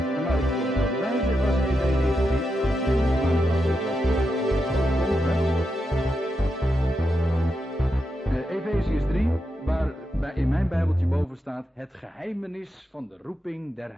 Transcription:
Already playing: ambient pad C4 G4 B4 D5 E5
0.29 detuned saw bass C2
0.42 detuned saw bass C2
0.76 detuned saw bass G1
1.23 detuned saw bass C2
1.70 detuned saw bass C2
1.83 detuned saw bass C2
1.93 ambient pad A4
2.17 detuned saw bass C2
2.30 detuned saw bass C2
2.64 detuned saw bass G1
2.87 detuned saw bass C2
3.24 detuned saw bass E2
4.04 detuned saw bass C2
4.17 detuned saw bass C2
4.51 detuned saw bass G1
4.74 detuned saw bass C2
5.11 detuned saw bass E2
5.92 detuned saw bass C2
6.05 detuned saw bass C2
6.39 detuned saw bass G1
6.62 detuned saw bass C2
6.99 detuned saw bass E2
7.79 detuned saw bass C2
7.92 detuned saw bass C2
8.26 detuned saw bass G1
8.73 detuned saw bass A1
8.86 detuned saw bass G1
9.20 detuned saw bass E2
9.67 detuned saw bass C2
9.80 detuned saw bass C2
10.14 detuned saw bass G1
10.37 detuned saw bass C2
10.73 detuned saw bass F2

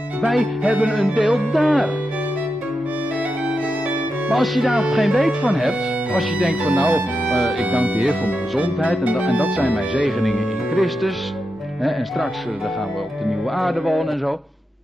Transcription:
Already playing: cello D3, lute D3
0.10 lute D4 F#4 A4, recorder F#4, violin F#5
0.25 violin G5
0.37 violin A5
0.62 lute D4 F#4 A4, recorder A4, violin F#5
0.87 violin E5
1.11 recorder B4, violin D5
1.34 violin C#5
1.60 lute E4 G4, recorder G4, violin B4
2.11 lute E4 G4, recorder F#4, violin D5
2.36 violin E5
2.61 cello C#3, lute C#3, recorder E4, violin C#5
2.87 violin D5
3.11 lute E4 G4 A4, violin E5
3.25 violin F#5
3.36 violin G5
3.60 lute E4 G4 A4, violin E5
3.85 violin D5
4.10 cello D3, lute D3, recorder F#4, violin C#5
4.37 violin B4
4.60 lute D4 F#4 A4, recorder F#4, violin A4
5.09 lute D4 F#4 A4, recorder A4, violin C#5
5.34 violin D5
5.58 cello B2, lute B2, recorder B4, violin F#5
6.07 lute G2 D4 F#4 B4, cello G2, recorder F#4, violin B5
6.59 cello F#2, lute F#2 D4 F#4 B4, violin A5
7.07 cello E2, lute E2, recorder G4, violin G5
7.57 cello F#2, lute F#2 B3 E4 B4, violin F#5
8.06 lute G2 B3 E4 B4, cello G2, recorder G4, violin E5
8.32 violin C#5
8.56 cello F#2, lute F#2, recorder F#4, violin D5
8.83 violin E5
9.06 lute F#3 A3 A4 D5, cello F#3, violin F#5
9.19 violin G5
9.30 violin A5
9.56 cello E2, lute E2 E4 B4, recorder G4, violin E5
9.81 violin D5
10.07 cello A2, lute A2, recorder A4, violin C#5
10.59 cello B2, lute B2 A3 E4 A4, recorder F#4
10.83 recorder G4
11.10 cello G2, lute G2 A3 E4 A4, recorder A4
11.22 recorder B4
11.34 recorder C#5
11.59 cello D3, lute D3, recorder D5
11.85 recorder E5
12.09 cello C#3, lute C#3 A3 F#4 A4, violin B4, recorder F#5
12.23 recorder G5
12.34 recorder A5
12.60 cello E3, lute E3 A3 F#4 A4, violin A4, recorder F#5
12.86 recorder E5
13.08 cello D3, lute D3, violin G4, recorder D5
13.35 recorder C#5
13.59 lute C#3 B3 E4 G4, cello C#3, recorder B4
13.84 recorder C#5
14.09 cello B2, lute B2 B3 E4 G4, violin B4, recorder D5

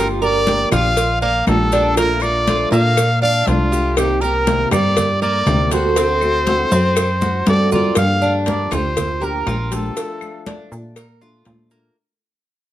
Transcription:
Already playing: analog synth bass G1, steel-string acoustic guitar D3 F3 A#3 D4, cuban tres F4
0.00 steel-string acoustic guitar G4
0.22 steel-string acoustic guitar A#3 D4 G4, cuban tres A#4, nylon-string guitar A#4, trumpet D5, high conga, maracas
0.47 steel-string acoustic guitar D3 F3 A#3 D4 G4, cowbell, high conga, maracas
0.71 analog synth bass A#1, steel-string acoustic guitar A#3 D4 G4, cuban tres F4, nylon-string guitar D5, trumpet F5, cowbell, high conga, low conga, claves, maracas
0.97 muted steel-string acoustic guitar stroke, cowbell, high conga, maracas
1.22 cuban tres A#3, nylon-string guitar D5, trumpet F5, high conga, maracas
1.47 analog synth bass A#1, steel-string acoustic guitar D3 F3 A#3 D4 G4, nylon-string guitar F4, trumpet A4, cowbell, high conga, claves, maracas
1.72 steel-string acoustic guitar A#3 D4 G4, cuban tres D4, cowbell, maracas
1.95 steel-string acoustic guitar F3 A3 D4, cuban tres A#3, nylon-string guitar F4, trumpet A#4, cowbell, high conga, maracas
2.00 steel-string acoustic guitar F4
2.20 steel-string acoustic guitar D4 F4, nylon-string guitar A#4, trumpet D5, high conga, claves, maracas
2.24 steel-string acoustic guitar A3
2.47 steel-string acoustic guitar F3 A3 D4 F4, cuban tres F4, cowbell, high conga, maracas
2.71 analog synth bass A#2, steel-string acoustic guitar A3 D4 F4, cuban tres A#3, nylon-string guitar D5, trumpet F5, maracas
2.97 muted steel-string acoustic guitar stroke, cowbell, high conga, claves, maracas
3.21 cuban tres D4, nylon-string guitar D5, trumpet F5, high conga, maracas
3.46 analog synth bass C2, steel-string acoustic guitar F3 A3 D4 F4, nylon-string guitar D4, trumpet F4, cowbell, high conga, maracas
3.72 steel-string acoustic guitar A3 D4 F4, cuban tres G4, maracas
3.96 steel-string acoustic guitar C3 D#3 A#3 C4 G4, nylon-string guitar D#4, trumpet G4, cowbell, high conga, claves, maracas
4.21 steel-string acoustic guitar A#3 C4 G4, nylon-string guitar G4, trumpet A#4, cuban tres A#4, high conga, maracas
4.46 steel-string acoustic guitar C3 D#3 A#3 C4 G4, cowbell, high conga, maracas
4.71 analog synth bass G2, steel-string acoustic guitar A#3 C4 G4, cuban tres G4, nylon-string guitar A#4, trumpet D5, cowbell, high conga, low conga, claves, maracas
4.97 muted steel-string acoustic guitar stroke, cowbell, high conga, low conga, maracas
5.22 cuban tres A#3, nylon-string guitar A#4, trumpet D5, high conga, maracas
5.46 analog synth bass D2, steel-string acoustic guitar C3 D#3 A#3 C4 G4, cowbell, high conga, claves, maracas
5.71 steel-string acoustic guitar A#3 C4 G4, cuban tres F#4, nylon-string guitar A4, trumpet C5, cowbell, maracas
5.96 steel-string acoustic guitar D3 A3 C4 F#4, cuban tres C4, cowbell, high conga, maracas
6.21 steel-string acoustic guitar A3 C4 F#4, high conga, claves, maracas
6.46 steel-string acoustic guitar D3 A3 C4 F#4, cuban tres A4, cowbell, high conga, maracas
6.72 analog synth bass F#2, steel-string acoustic guitar A3 C4 F#4, cuban tres C4, high conga, maracas
6.96 muted steel-string acoustic guitar stroke, cowbell, high conga, claves, maracas
7.21 cuban tres F#4, high conga, maracas
7.46 analog synth bass G2, steel-string acoustic guitar D3 A3 C4 F#4, nylon-string guitar A4, trumpet D5, cowbell, high conga, maracas
7.71 steel-string acoustic guitar A3 C4 F#4, cuban tres F4, nylon-string guitar A#4, trumpet D5, low conga, maracas
7.95 analog synth bass G2, steel-string acoustic guitar D3 F3 A#3 D4 G4, nylon-string guitar D5, trumpet F5, cowbell, claves, maracas
8.22 cuban tres D4, high conga, maracas
8.46 nylon-string guitar A#4, trumpet D5, cowbell, high conga, maracas
8.71 analog synth bass D2, cuban tres F4, nylon-string guitar G4, trumpet C5, cowbell, high conga, low conga, claves, maracas
8.97 muted steel-string acoustic guitar stroke, cowbell, high conga, low conga, maracas
9.21 steel-string acoustic guitar F3 A#3 D4 G4, nylon-string guitar G4, cuban tres A#4, trumpet A#4, high conga, maracas
9.46 analog synth bass A#1, steel-string acoustic guitar F3 A#3 D4 G4, cuban tres F4, cowbell, high conga, claves, maracas
9.71 steel-string acoustic guitar F3 A#3 D4 G4, nylon-string guitar F4, trumpet A4, cowbell, high conga, maracas
9.96 steel-string acoustic guitar F3 A3 D4 F4, cowbell, high conga, maracas
10.21 high conga, claves, maracas
10.46 cuban tres D4, cowbell, high conga, maracas
10.72 analog synth bass A#2, maracas
10.96 cuban tres A#4, muted steel-string acoustic guitar stroke, cowbell, high conga, claves, maracas
11.21 steel-string acoustic guitar A3 D4 F4, cuban tres F4, high conga, maracas
11.45 analog synth bass A#2, steel-string acoustic guitar F3 A3 D4 F4, cowbell, high conga, maracas
11.70 steel-string acoustic guitar A3 D4 F4, cuban tres A#3, maracas

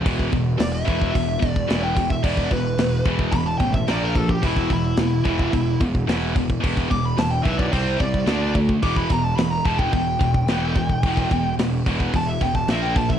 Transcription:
0.04 picked electric bass E1, distorted electric guitar E2 B2 E3, kick, crash
0.19 kick
0.32 picked electric bass E1, distorted electric guitar E2 B2, kick, crash
0.58 picked electric bass E1, distorted electric guitar E2 B2, lead electric guitar D5, snare, crash
0.73 lead electric guitar E5
0.85 picked electric bass E1, distorted electric guitar E2 B2 E3, kick, crash
1.02 kick
1.12 picked electric bass E1, distorted electric guitar E2 B2, kick, crash
1.39 picked electric bass E1, distorted electric guitar E2 B2, kick, crash
1.51 lead electric guitar D5
1.56 kick
1.68 picked electric bass E1, distorted electric guitar E2 B2 E3, snare, crash
1.84 lead electric guitar G5
1.96 distorted electric guitar E2 B2, kick, crash
2.10 lead electric guitar E5, kick
2.23 picked electric bass E1, distorted electric guitar E2 B2 E3, lead electric guitar D5, kick, crash
2.37 kick
2.51 picked electric bass E1, distorted electric guitar E2 B2, lead electric guitar B4, kick, crash
2.78 picked electric bass E1, distorted electric guitar E2 B2, snare, crash
3.05 picked electric bass E1, distorted electric guitar E2 B2 E3, kick, crash
3.19 kick
3.32 picked electric bass E1, distorted electric guitar E2 B2, lead electric guitar B5, kick, crash
3.46 lead electric guitar A5
3.58 picked electric bass A1, distorted electric guitar E2 B2, lead electric guitar G5, kick, crash
3.73 lead electric guitar E5, kick
3.88 picked electric bass A#1, distorted electric guitar A#2 F3 A#3, lead electric guitar D5, snare, crash
4.04 lead electric guitar A#4
4.15 distorted electric guitar A#2 F3, lead electric guitar A4, kick, crash
4.29 lead electric guitar G4, kick
4.43 picked electric bass E1, distorted electric guitar E2 B2 E3, lead electric guitar E4, kick, crash
4.57 kick
4.70 picked electric bass E1, distorted electric guitar E2 B2, lead electric guitar E4, kick, crash
4.97 picked electric bass E1, distorted electric guitar E2 B2, snare, crash
5.24 picked electric bass E1, distorted electric guitar E2 B2 E3, kick, crash
5.39 kick
5.52 picked electric bass E1, distorted electric guitar E2 B2, kick, crash
5.80 picked electric bass E1, distorted electric guitar E2 B2, kick, crash
5.95 kick
6.07 picked electric bass E1, distorted electric guitar E2 B2 E3, snare, crash
6.35 distorted electric guitar E2 B2, kick, crash
6.50 kick
6.60 picked electric bass E1, distorted electric guitar E2 B2 E3, kick, crash
6.77 kick
6.90 picked electric bass E1, distorted electric guitar E2 B2, lead electric guitar D6, kick, crash
7.05 lead electric guitar B5
7.17 picked electric bass E1, distorted electric guitar E2 B2, lead electric guitar A5, snare, crash
7.31 lead electric guitar G5
7.43 picked electric bass B1, distorted electric guitar E2 B2 E3, lead electric guitar E5, kick, crash
7.57 lead electric guitar D5, kick
7.71 picked electric bass C2, distorted electric guitar C3 G3 C4, lead electric guitar C5, kick, crash
8.00 picked electric bass C2, distorted electric guitar C3 G3, lead electric guitar D5, kick, crash
8.14 kick
8.26 picked electric bass D2, distorted electric guitar D3 A3 D4, snare, crash
8.54 distorted electric guitar D3 A3, kick, crash
8.69 kick
8.82 picked electric bass E1, distorted electric guitar E2 B2 E3, lead electric guitar D6, kick, crash
8.96 lead electric guitar B5, kick
9.09 picked electric bass E1, distorted electric guitar E2 B2, lead electric guitar A#5, kick, crash
9.24 lead electric guitar A5
9.36 picked electric bass E1, distorted electric guitar E2 B2, lead electric guitar B5, snare, crash
9.50 lead electric guitar A#5
9.65 picked electric bass E1, distorted electric guitar E2 B2 E3, lead electric guitar A5, kick, crash
9.78 lead electric guitar G5, kick
9.93 picked electric bass E1, distorted electric guitar E2 B2, lead electric guitar G5, kick, crash
10.19 picked electric bass E1, distorted electric guitar E2 B2, kick, crash
10.34 kick
10.47 picked electric bass E1, distorted electric guitar E2 B2 E3, snare, crash
10.75 distorted electric guitar E2 B2, kick, crash
10.89 kick
11.03 picked electric bass E1, distorted electric guitar E2 B2 E3, kick, crash
11.17 kick
11.31 picked electric bass E1, distorted electric guitar E2 B2, kick, crash
11.58 picked electric bass E1, distorted electric guitar E2 B2, snare, crash
11.86 picked electric bass E1, distorted electric guitar E2 B2 E3, kick, crash
12.00 kick
12.13 picked electric bass E1, distorted electric guitar E2 B2, lead electric guitar A5, kick, crash
12.27 lead electric guitar E5
12.41 picked electric bass E1, distorted electric guitar E2 B2, lead electric guitar G5, kick, crash
12.55 lead electric guitar A5, kick
12.67 picked electric bass A#1, distorted electric guitar A#2 F3, lead electric guitar E5, snare, crash
12.71 distorted electric guitar A#3
12.82 lead electric guitar G5
12.96 distorted electric guitar A#2 F3, lead electric guitar A5, kick, crash
13.09 lead electric guitar E5, kick

